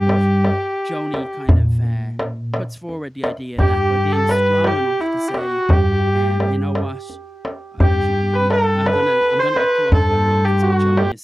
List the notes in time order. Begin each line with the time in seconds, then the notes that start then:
Already playing: G2 G4
0.09 tombak tek
0.44 tombak tek
1.14 tombak tek
1.49 A#2, tombak dum
1.84 tombak ka
2.19 tombak tek
2.54 tombak tek
2.89 tombak ka
3.24 tombak tek
3.59 G2 G4, tombak dum
4.12 A4
4.29 B4, tombak tek
4.64 G4, tombak tek
4.99 E4, tombak ka
5.28 G4
5.34 F#4, tombak tek
5.69 G2 G4, tombak dum
5.77 G4
5.84 G4
5.92 G4
6.00 G4
6.07 G4
6.15 G4
6.21 G4
6.29 G4
6.40 tombak tek
6.75 tombak tek
7.10 tombak ka
7.45 tombak tek
7.80 G2 G4, tombak dum
8.33 B4
8.50 A4, tombak tek
8.86 B4, tombak tek
8.93 A4
9.00 B4
9.21 tombak ka
9.32 B4
9.39 C5
9.56 B4, tombak tek
9.92 G2 A4, tombak dum
10.27 tombak ka
10.45 G4
10.62 F#4
10.97 G4, tombak tek